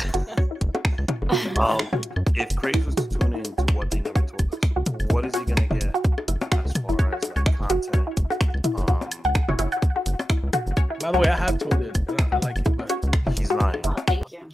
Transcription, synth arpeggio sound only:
0, 0, Header, 1, 2, 480
1, 0, Start_track
1, 0, Tempo, 472441
1, 382, Time_signature, 4, 2, 24, 8
1, 14461, End_track
2, 0, Start_track
2, 0, Title_t, "Synth arpeggio sound"
2, 0, Program_c, 0, 84
2, 140, Note_on_c, 0, 66, 103
2, 182, Note_off_c, 0, 66, 0
2, 518, Note_on_c, 0, 64, 77
2, 538, Note_off_c, 0, 64, 0
2, 758, Note_on_c, 0, 66, 101
2, 789, Note_off_c, 0, 66, 0
2, 1101, Note_on_c, 0, 64, 71
2, 1126, Note_off_c, 0, 64, 0
2, 1341, Note_on_c, 0, 66, 100
2, 1382, Note_off_c, 0, 66, 0
2, 1718, Note_on_c, 0, 64, 80
2, 1738, Note_off_c, 0, 64, 0
2, 1958, Note_on_c, 0, 66, 95
2, 1989, Note_off_c, 0, 66, 0
2, 2438, Note_on_c, 0, 66, 98
2, 2469, Note_off_c, 0, 66, 0
2, 2781, Note_on_c, 0, 64, 85
2, 2806, Note_off_c, 0, 64, 0
2, 3021, Note_on_c, 0, 66, 95
2, 3062, Note_off_c, 0, 66, 0
2, 3398, Note_on_c, 0, 64, 76
2, 3418, Note_off_c, 0, 64, 0
2, 3638, Note_on_c, 0, 66, 97
2, 3669, Note_off_c, 0, 66, 0
2, 3982, Note_on_c, 0, 64, 76
2, 4006, Note_off_c, 0, 64, 0
2, 4222, Note_on_c, 0, 66, 95
2, 4263, Note_off_c, 0, 66, 0
2, 4599, Note_on_c, 0, 64, 75
2, 4620, Note_off_c, 0, 64, 0
2, 4838, Note_on_c, 0, 66, 106
2, 4869, Note_off_c, 0, 66, 0
2, 5182, Note_on_c, 0, 64, 85
2, 5207, Note_off_c, 0, 64, 0
2, 5422, Note_on_c, 0, 66, 96
2, 5463, Note_off_c, 0, 66, 0
2, 5798, Note_on_c, 0, 64, 75
2, 5818, Note_off_c, 0, 64, 0
2, 6038, Note_on_c, 0, 66, 110
2, 6069, Note_off_c, 0, 66, 0
2, 6382, Note_on_c, 0, 64, 79
2, 6407, Note_off_c, 0, 64, 0
2, 6622, Note_on_c, 0, 66, 104
2, 6663, Note_off_c, 0, 66, 0
2, 6998, Note_on_c, 0, 64, 72
2, 7019, Note_off_c, 0, 64, 0
2, 7238, Note_on_c, 0, 66, 100
2, 7269, Note_off_c, 0, 66, 0
2, 7582, Note_on_c, 0, 64, 81
2, 7606, Note_off_c, 0, 64, 0
2, 7821, Note_on_c, 0, 66, 104
2, 7862, Note_off_c, 0, 66, 0
2, 8198, Note_on_c, 0, 64, 72
2, 8218, Note_off_c, 0, 64, 0
2, 8437, Note_on_c, 0, 66, 102
2, 8469, Note_off_c, 0, 66, 0
2, 8781, Note_on_c, 0, 64, 75
2, 8806, Note_off_c, 0, 64, 0
2, 9021, Note_on_c, 0, 66, 100
2, 9062, Note_off_c, 0, 66, 0
2, 9397, Note_on_c, 0, 78, 102
2, 9444, Note_off_c, 0, 78, 0
2, 9502, Note_on_c, 0, 78, 82
2, 9542, Note_off_c, 0, 78, 0
2, 9637, Note_on_c, 0, 64, 97
2, 9658, Note_off_c, 0, 64, 0
2, 9742, Note_on_c, 0, 64, 104
2, 9766, Note_off_c, 0, 64, 0
2, 9877, Note_on_c, 0, 78, 77
2, 9924, Note_off_c, 0, 78, 0
2, 10118, Note_on_c, 0, 66, 92
2, 10149, Note_off_c, 0, 66, 0
2, 10461, Note_on_c, 0, 64, 85
2, 10486, Note_off_c, 0, 64, 0
2, 10701, Note_on_c, 0, 66, 98
2, 10742, Note_off_c, 0, 66, 0
2, 11078, Note_on_c, 0, 64, 79
2, 11098, Note_off_c, 0, 64, 0
2, 11318, Note_on_c, 0, 66, 96
2, 11349, Note_off_c, 0, 66, 0
2, 11661, Note_on_c, 0, 64, 73
2, 11686, Note_off_c, 0, 64, 0
2, 11901, Note_on_c, 0, 66, 95
2, 11942, Note_off_c, 0, 66, 0
2, 12278, Note_on_c, 0, 64, 78
2, 12298, Note_off_c, 0, 64, 0
2, 12518, Note_on_c, 0, 66, 106
2, 12549, Note_off_c, 0, 66, 0
2, 12861, Note_on_c, 0, 64, 84
2, 12886, Note_off_c, 0, 64, 0
2, 13102, Note_on_c, 0, 66, 100
2, 13142, Note_off_c, 0, 66, 0
2, 13478, Note_on_c, 0, 64, 74
2, 13499, Note_off_c, 0, 64, 0
2, 13719, Note_on_c, 0, 66, 109
2, 13749, Note_off_c, 0, 66, 0
2, 14062, Note_on_c, 0, 64, 80
2, 14086, Note_off_c, 0, 64, 0
2, 14302, Note_on_c, 0, 66, 99
2, 14343, Note_off_c, 0, 66, 0
2, 14461, End_track
0, 0, End_of_file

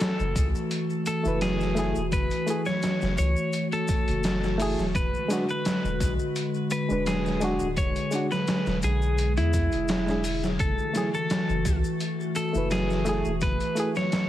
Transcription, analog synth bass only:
0, 0, Header, 1, 2, 480
1, 0, Start_track
1, 0, Key_signature, 3, "minor"
1, 0, Tempo, 705882
1, 1443, Time_signature, 4, 2, 24, 8
1, 9712, End_track
2, 0, Start_track
2, 0, Title_t, "Analog synth bass"
2, 0, Program_c, 0, 38
2, 131, Note_on_c, 0, 30, 91
2, 229, Note_off_c, 0, 30, 0
2, 243, Note_on_c, 0, 37, 97
2, 356, Note_off_c, 0, 37, 0
2, 849, Note_on_c, 0, 30, 79
2, 1306, Note_off_c, 0, 30, 0
2, 1332, Note_on_c, 0, 28, 87
2, 1430, Note_off_c, 0, 28, 0
2, 1444, Note_on_c, 0, 30, 104
2, 1556, Note_off_c, 0, 30, 0
2, 2055, Note_on_c, 0, 30, 87
2, 2151, Note_off_c, 0, 30, 0
2, 2165, Note_on_c, 0, 37, 96
2, 2277, Note_off_c, 0, 37, 0
2, 2772, Note_on_c, 0, 30, 78
2, 3227, Note_off_c, 0, 30, 0
2, 3252, Note_on_c, 0, 28, 82
2, 3350, Note_off_c, 0, 28, 0
2, 3364, Note_on_c, 0, 28, 109
2, 3477, Note_off_c, 0, 28, 0
2, 3970, Note_on_c, 0, 28, 93
2, 4069, Note_off_c, 0, 28, 0
2, 4084, Note_on_c, 0, 35, 97
2, 4196, Note_off_c, 0, 35, 0
2, 4693, Note_on_c, 0, 28, 85
2, 5148, Note_off_c, 0, 28, 0
2, 5173, Note_on_c, 0, 26, 88
2, 5270, Note_off_c, 0, 26, 0
2, 5283, Note_on_c, 0, 28, 109
2, 5396, Note_off_c, 0, 28, 0
2, 5891, Note_on_c, 0, 28, 90
2, 5990, Note_off_c, 0, 28, 0
2, 6005, Note_on_c, 0, 35, 91
2, 6374, Note_on_c, 0, 40, 99
2, 6384, Note_off_c, 0, 35, 0
2, 6582, Note_off_c, 0, 40, 0
2, 6612, Note_on_c, 0, 28, 95
2, 7182, Note_off_c, 0, 28, 0
2, 7205, Note_on_c, 0, 30, 100
2, 7317, Note_off_c, 0, 30, 0
2, 7813, Note_on_c, 0, 30, 90
2, 7911, Note_off_c, 0, 30, 0
2, 7924, Note_on_c, 0, 37, 94
2, 8037, Note_off_c, 0, 37, 0
2, 8531, Note_on_c, 0, 30, 83
2, 8987, Note_off_c, 0, 30, 0
2, 9012, Note_on_c, 0, 28, 89
2, 9110, Note_off_c, 0, 28, 0
2, 9124, Note_on_c, 0, 30, 107
2, 9236, Note_off_c, 0, 30, 0
2, 9712, End_track
0, 0, End_of_file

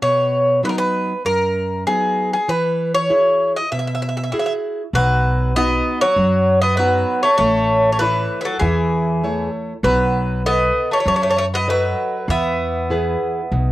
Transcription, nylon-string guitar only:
0, 0, Header, 1, 2, 480
1, 0, Start_track
1, 0, Tempo, 613497
1, 17, Time_signature, 4, 2, 24, 8
1, 10733, End_track
2, 0, Start_track
2, 0, Title_t, "Nylon-string guitar"
2, 0, Program_c, 0, 24
2, 16, Note_on_c, 0, 47, 65
2, 483, Note_off_c, 0, 47, 0
2, 495, Note_on_c, 0, 54, 50
2, 499, Note_on_c, 0, 59, 44
2, 503, Note_on_c, 0, 63, 54
2, 881, Note_off_c, 0, 54, 0
2, 883, Note_off_c, 0, 59, 0
2, 884, Note_off_c, 0, 63, 0
2, 977, Note_on_c, 0, 42, 62
2, 1444, Note_off_c, 0, 42, 0
2, 1461, Note_on_c, 0, 54, 45
2, 1464, Note_on_c, 0, 59, 43
2, 1469, Note_on_c, 0, 63, 52
2, 1845, Note_off_c, 0, 54, 0
2, 1846, Note_off_c, 0, 59, 0
2, 1849, Note_off_c, 0, 63, 0
2, 1943, Note_on_c, 0, 52, 60
2, 2407, Note_off_c, 0, 52, 0
2, 2423, Note_on_c, 0, 66, 39
2, 2427, Note_on_c, 0, 64, 47
2, 2429, Note_on_c, 0, 68, 50
2, 2807, Note_off_c, 0, 64, 0
2, 2807, Note_off_c, 0, 66, 0
2, 2810, Note_off_c, 0, 68, 0
2, 2912, Note_on_c, 0, 47, 55
2, 3372, Note_off_c, 0, 47, 0
2, 3389, Note_on_c, 0, 66, 39
2, 3391, Note_on_c, 0, 64, 45
2, 3392, Note_on_c, 0, 68, 47
2, 3769, Note_off_c, 0, 64, 0
2, 3770, Note_off_c, 0, 66, 0
2, 3772, Note_off_c, 0, 68, 0
2, 3864, Note_on_c, 0, 47, 66
2, 4328, Note_off_c, 0, 47, 0
2, 4352, Note_on_c, 0, 59, 52
2, 4356, Note_on_c, 0, 63, 47
2, 4362, Note_on_c, 0, 66, 55
2, 4731, Note_off_c, 0, 59, 0
2, 4735, Note_off_c, 0, 63, 0
2, 4736, Note_off_c, 0, 66, 0
2, 4833, Note_on_c, 0, 54, 64
2, 5292, Note_off_c, 0, 54, 0
2, 5304, Note_on_c, 0, 59, 48
2, 5309, Note_on_c, 0, 63, 45
2, 5318, Note_on_c, 0, 66, 55
2, 5687, Note_off_c, 0, 59, 0
2, 5690, Note_off_c, 0, 63, 0
2, 5695, Note_off_c, 0, 66, 0
2, 5797, Note_on_c, 0, 57, 69
2, 6255, Note_off_c, 0, 57, 0
2, 6268, Note_on_c, 0, 64, 49
2, 6275, Note_on_c, 0, 69, 45
2, 6279, Note_on_c, 0, 73, 54
2, 6649, Note_off_c, 0, 64, 0
2, 6653, Note_off_c, 0, 69, 0
2, 6655, Note_off_c, 0, 73, 0
2, 6746, Note_on_c, 0, 52, 65
2, 7209, Note_off_c, 0, 52, 0
2, 7225, Note_on_c, 0, 64, 49
2, 7228, Note_on_c, 0, 57, 41
2, 7231, Note_on_c, 0, 73, 58
2, 7607, Note_off_c, 0, 64, 0
2, 7610, Note_off_c, 0, 57, 0
2, 7610, Note_off_c, 0, 73, 0
2, 7701, Note_on_c, 0, 59, 69
2, 8167, Note_off_c, 0, 59, 0
2, 8187, Note_on_c, 0, 69, 50
2, 8191, Note_on_c, 0, 71, 47
2, 8196, Note_on_c, 0, 75, 55
2, 8569, Note_off_c, 0, 69, 0
2, 8571, Note_off_c, 0, 71, 0
2, 8574, Note_off_c, 0, 75, 0
2, 8669, Note_on_c, 0, 54, 71
2, 9131, Note_off_c, 0, 54, 0
2, 9136, Note_on_c, 0, 69, 51
2, 9140, Note_on_c, 0, 75, 50
2, 9141, Note_on_c, 0, 71, 43
2, 9523, Note_off_c, 0, 69, 0
2, 9524, Note_off_c, 0, 75, 0
2, 9525, Note_off_c, 0, 71, 0
2, 9619, Note_on_c, 0, 52, 59
2, 10086, Note_off_c, 0, 52, 0
2, 10095, Note_on_c, 0, 64, 50
2, 10101, Note_on_c, 0, 68, 46
2, 10102, Note_on_c, 0, 71, 57
2, 10483, Note_off_c, 0, 64, 0
2, 10484, Note_off_c, 0, 68, 0
2, 10486, Note_off_c, 0, 71, 0
2, 10579, Note_on_c, 0, 47, 65
2, 10733, Note_off_c, 0, 47, 0
2, 10733, End_track
0, 0, End_of_file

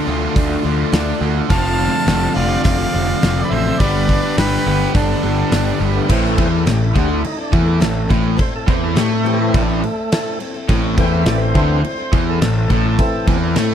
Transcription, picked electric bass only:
0, 0, Header, 1, 3, 480
1, 0, Start_track
1, 0, Key_signature, 0, "minor"
1, 0, Tempo, 574163
1, 1262, Time_signature, 4, 2, 24, 8
1, 11487, End_track
2, 0, Start_track
2, 0, Title_t, "Picked electric bass"
2, 0, Program_c, 0, 34
2, 64, Note_on_c, 0, 38, 96
2, 220, Note_off_c, 0, 38, 0
2, 302, Note_on_c, 0, 38, 88
2, 459, Note_off_c, 0, 38, 0
2, 541, Note_on_c, 0, 38, 83
2, 698, Note_off_c, 0, 38, 0
2, 776, Note_on_c, 0, 38, 93
2, 934, Note_off_c, 0, 38, 0
2, 1013, Note_on_c, 0, 38, 90
2, 1172, Note_off_c, 0, 38, 0
2, 1253, Note_on_c, 0, 29, 91
2, 1569, Note_off_c, 0, 29, 0
2, 1731, Note_on_c, 0, 29, 99
2, 1891, Note_off_c, 0, 29, 0
2, 1976, Note_on_c, 0, 29, 99
2, 2134, Note_off_c, 0, 29, 0
2, 2215, Note_on_c, 0, 29, 92
2, 2373, Note_off_c, 0, 29, 0
2, 2461, Note_on_c, 0, 29, 85
2, 2617, Note_off_c, 0, 29, 0
2, 2700, Note_on_c, 0, 29, 82
2, 2857, Note_off_c, 0, 29, 0
2, 2939, Note_on_c, 0, 33, 92
2, 3096, Note_off_c, 0, 33, 0
2, 3176, Note_on_c, 0, 31, 97
2, 3490, Note_off_c, 0, 31, 0
2, 3659, Note_on_c, 0, 31, 82
2, 3815, Note_off_c, 0, 31, 0
2, 3900, Note_on_c, 0, 31, 101
2, 4056, Note_off_c, 0, 31, 0
2, 4136, Note_on_c, 0, 31, 83
2, 4293, Note_off_c, 0, 31, 0
2, 4378, Note_on_c, 0, 31, 86
2, 4535, Note_off_c, 0, 31, 0
2, 4612, Note_on_c, 0, 31, 79
2, 4771, Note_off_c, 0, 31, 0
2, 4849, Note_on_c, 0, 31, 93
2, 5009, Note_off_c, 0, 31, 0
2, 5097, Note_on_c, 0, 33, 88
2, 5321, Note_off_c, 0, 33, 0
2, 5332, Note_on_c, 0, 40, 98
2, 5558, Note_off_c, 0, 40, 0
2, 5575, Note_on_c, 0, 33, 75
2, 5799, Note_off_c, 0, 33, 0
2, 5813, Note_on_c, 0, 38, 108
2, 6038, Note_off_c, 0, 38, 0
2, 6292, Note_on_c, 0, 40, 100
2, 6518, Note_off_c, 0, 40, 0
2, 6533, Note_on_c, 0, 33, 82
2, 6758, Note_off_c, 0, 33, 0
2, 6775, Note_on_c, 0, 33, 100
2, 6999, Note_off_c, 0, 33, 0
2, 7255, Note_on_c, 0, 40, 85
2, 7480, Note_off_c, 0, 40, 0
2, 7487, Note_on_c, 0, 45, 88
2, 7939, Note_off_c, 0, 45, 0
2, 7979, Note_on_c, 0, 33, 94
2, 8202, Note_off_c, 0, 33, 0
2, 8937, Note_on_c, 0, 33, 90
2, 9161, Note_off_c, 0, 33, 0
2, 9175, Note_on_c, 0, 40, 98
2, 9400, Note_off_c, 0, 40, 0
2, 9412, Note_on_c, 0, 33, 87
2, 9638, Note_off_c, 0, 33, 0
2, 9657, Note_on_c, 0, 38, 98
2, 9881, Note_off_c, 0, 38, 0
2, 10136, Note_on_c, 0, 40, 106
2, 10361, Note_off_c, 0, 40, 0
2, 10381, Note_on_c, 0, 33, 78
2, 10603, Note_off_c, 0, 33, 0
2, 10618, Note_on_c, 0, 33, 86
2, 10842, Note_off_c, 0, 33, 0
2, 11097, Note_on_c, 0, 40, 89
2, 11321, Note_off_c, 0, 40, 0
2, 11341, Note_on_c, 0, 45, 98
2, 11487, Note_off_c, 0, 45, 0
2, 11487, End_track
3, 0, Start_track
3, 0, Title_t, "Muted picked electric bass strokes"
3, 6051, Note_on_c, 9, 29, 38
3, 6135, Note_off_c, 9, 29, 0
3, 7014, Note_on_c, 9, 29, 36
3, 7098, Note_off_c, 9, 29, 0
3, 9892, Note_on_c, 9, 29, 39
3, 9975, Note_off_c, 9, 29, 0
3, 10858, Note_on_c, 9, 29, 41
3, 10941, Note_off_c, 9, 29, 0
3, 11487, End_track
0, 0, End_of_file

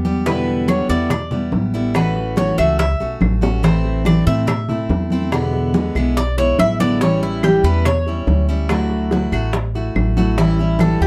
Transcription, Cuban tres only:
0, 0, Header, 1, 2, 480
1, 0, Start_track
1, 0, Tempo, 421644
1, 297, Time_signature, 4, 2, 24, 8
1, 12594, End_track
2, 0, Start_track
2, 0, Title_t, "Cuban tres"
2, 0, Program_c, 0, 25
2, 297, Note_on_c, 0, 71, 68
2, 744, Note_off_c, 0, 71, 0
2, 779, Note_on_c, 0, 73, 70
2, 1012, Note_off_c, 0, 73, 0
2, 1018, Note_on_c, 0, 74, 81
2, 1246, Note_off_c, 0, 74, 0
2, 1259, Note_on_c, 0, 74, 76
2, 1707, Note_off_c, 0, 74, 0
2, 2229, Note_on_c, 0, 71, 66
2, 2672, Note_off_c, 0, 71, 0
2, 2704, Note_on_c, 0, 73, 73
2, 2934, Note_off_c, 0, 73, 0
2, 2938, Note_on_c, 0, 76, 88
2, 3163, Note_off_c, 0, 76, 0
2, 3177, Note_on_c, 0, 76, 93
2, 3626, Note_off_c, 0, 76, 0
2, 4142, Note_on_c, 0, 72, 67
2, 4589, Note_off_c, 0, 72, 0
2, 4622, Note_on_c, 0, 74, 76
2, 4854, Note_off_c, 0, 74, 0
2, 4859, Note_on_c, 0, 76, 90
2, 5081, Note_off_c, 0, 76, 0
2, 5095, Note_on_c, 0, 76, 74
2, 5545, Note_off_c, 0, 76, 0
2, 7024, Note_on_c, 0, 74, 93
2, 7256, Note_off_c, 0, 74, 0
2, 7264, Note_on_c, 0, 73, 96
2, 7496, Note_off_c, 0, 73, 0
2, 7506, Note_on_c, 0, 76, 97
2, 7737, Note_off_c, 0, 76, 0
2, 7743, Note_on_c, 0, 74, 98
2, 7975, Note_off_c, 0, 74, 0
2, 7984, Note_on_c, 0, 73, 75
2, 8215, Note_off_c, 0, 73, 0
2, 8228, Note_on_c, 0, 64, 60
2, 8458, Note_off_c, 0, 64, 0
2, 8467, Note_on_c, 0, 67, 76
2, 8697, Note_off_c, 0, 67, 0
2, 8701, Note_on_c, 0, 71, 87
2, 8934, Note_off_c, 0, 71, 0
2, 8945, Note_on_c, 0, 73, 85
2, 9616, Note_off_c, 0, 73, 0
2, 11817, Note_on_c, 0, 64, 73
2, 12283, Note_off_c, 0, 64, 0
2, 12302, Note_on_c, 0, 69, 62
2, 12532, Note_off_c, 0, 69, 0
2, 12543, Note_on_c, 0, 67, 67
2, 12594, Note_off_c, 0, 67, 0
2, 12594, End_track
0, 0, End_of_file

